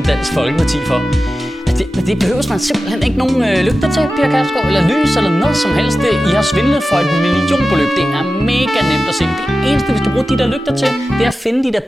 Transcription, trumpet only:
X:1
M:7/4
L:1/16
Q:1/4=111
K:D
V:1 name="Trumpet"
G3 A B6 z16 z2 | F2 A6 A4 B4 c2 d2 c2 d2 c d3 | c6 z2 A4 F2 G6 z4 A2 G2 |]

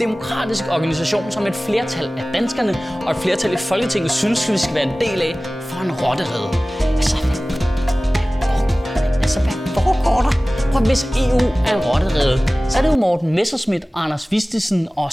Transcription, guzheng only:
X:1
M:4/4
L:1/16
Q:"Swing 16ths" 1/4=111
K:Ebmix
V:1 name="Guzheng" clef=bass
B, C, z2 C, z E2 F,2 B,3 C, z2 | C, z E2 F,2 B,3 C, z2 C, z E2 | F,2 B,3 C, z2 C, z E2 F,2 B,2 | F,2 B,3 C, z2 C, z E2 F,2 B,2- |
B, C, z2 C, z E2 F,2 B,3 C, z2 | C, z E2 F,2 B,3 C, z2 C, z E2 |]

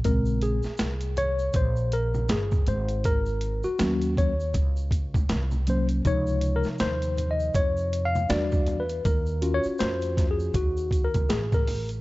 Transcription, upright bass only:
X:1
M:4/4
L:1/16
Q:"Swing 16ths" 1/4=80
K:Bbm
V:1 name="Upright bass" clef=bass
B,,,3 z C,,4 B,,,4 =G,,,2 A,,,2- | A,,,3 z E,,4 D,,4 C,,4 | D,,3 z E,,4 F,,4 =E,,4 | E,,3 z F,,4 E,,4 =A,,,4 |]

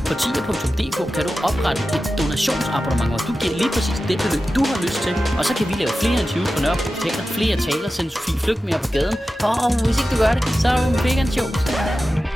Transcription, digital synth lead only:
X:1
M:4/4
L:1/16
Q:"Swing 16ths" 1/4=98
K:Ab
V:1 name="Digital synth lead"
z6 c c z2 B z e e z2 | z6 B B z8 | z6 d d z2 B z A A z2 | z F B z6 z d6 |
z6 c c z2 B z e e z2 |]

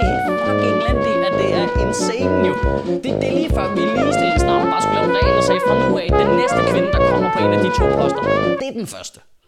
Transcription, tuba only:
X:1
M:2/4
L:1/8
Q:"Swing 16ths" 1/4=140
K:none
V:1 name="Tuba" clef=bass
B,,, z ^G,,2 | ^C,, z ^G,,,2 | B,,, z ^F,,2 | ^C,, z ^G,,,2 |
^C,, z ^G,,,2 | ^C,,2 ^G,,,2 | B,,,2 ^B,,,2 | ^C,,2 ^A,,,2 |
B,,,2 ^G,,2 | ^C,,2 ^G,,,2 |]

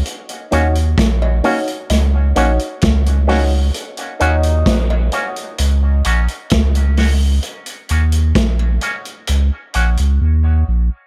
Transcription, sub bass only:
X:1
M:4/4
L:1/16
Q:1/4=65
K:Ebm
V:1 name="Sub bass" clef=bass
z2 E,,2 B,,,2 z2 D,,2 B,,, z D,,4 | z2 E,,2 B,,,2 z2 D,,2 B,,, z D,,4 | z2 E,,2 B,,,2 z2 D,, z B,,, D,, E,,2 B,,, z |]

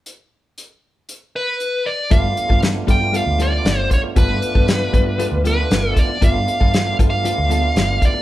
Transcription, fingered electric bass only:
X:1
M:4/4
L:1/16
Q:1/4=117
K:Gmix
V:1 name="Fingered electric bass" clef=bass
z16 | G,,, G,, z G,,3 G,,3 D,,3 G,,,2 z2 | G,,, G,, z G,,3 G,,3 D,,3 G,,,2 z2 | G,,, G,, z G,,3 G,,3 D,,3 G,,,2 z2 |]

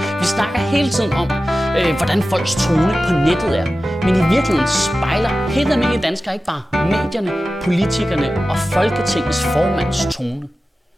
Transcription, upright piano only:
X:1
M:4/4
L:1/8
Q:1/4=166
K:G
V:1 name="Upright piano"
[B,Bd] [G,Gg] [B,Bd] [G,Gg]2 [B,Bd]2 [G,Gg] | [G,Gg]2 [B,,Bc]2 [G,Gg] [B,,Bc]2 [=F,=F=f] | [A,AB] [=F,=F=f] [A,AB] [E,Ee]2 [^G,^GB]2 [E,Ee] | [E,Ee]2 [G,GA]2 [E,Ee] [G,GA]2 [D,Dd] |
[DFA] z4 [DFA] [DFA] z | [E,Ee] [G,GB]2 [E,Ee]2 [G,GB] [E,Ee]2 | [B,Bd] [=F,=F=f]2 [B,Bd] [F,Ff] [F,Ff]2 [E,Ee] |]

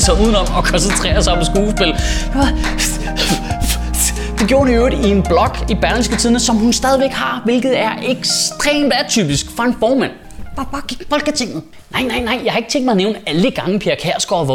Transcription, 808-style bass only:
X:1
M:4/4
L:1/16
Q:1/4=138
K:Eb
V:1 name="808-style bass" clef=bass
E,,,8- E,,,2 E,,,6- | E,,,2 E,,,4 E,,,8- E,,,2 | B,,,8 A,,, B,,, B,,,4 D,,2- | D,,2 B,,,6- B,,, A,,,3- A,,,/2 B,,,3- B,,,/2 |
z16 | z16 | z16 | z16 |]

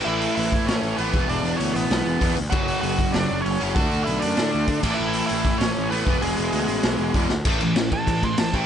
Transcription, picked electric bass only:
X:1
M:4/4
L:1/8
Q:1/4=194
K:A
V:1 name="Picked electric bass" clef=bass
A,,,2 A,,,2 A,,, A,,, A,,, E,,, | E,,, E,,, D,, A,,, B,,, E,,, E,, D,, | F,,,2 F,,,2 F,,, F,,, F,,, F,,, | D,, D,, B,,, F,, A,, D,, D, A,,, |
A,,,2 A,,,2 A,,, A,,, A,,, E,,, | E,,, E,,, D,, A,,, B,,, E,,, E,, D,, | A,,, A,,, A,,, A,,, A,,,2 A,,, A,,, |]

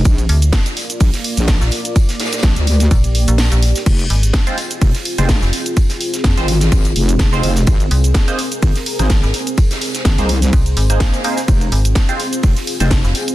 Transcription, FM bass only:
X:1
M:4/4
L:1/16
Q:"Swing 16ths" 1/4=126
K:Fdor
V:1 name="FM bass" clef=bass
z2 D,,2 z8 z B,,, z2 | z8 B,,,3 B,,,2 B,,,2 z | z2 A,,,2 z8 z F,,, z2 | z16 |
z2 C,,2 z8 z A,,, z2 | z8 C,,2 A,,,3 z3 | z2 A,,,2 z8 z F,,, z2 |]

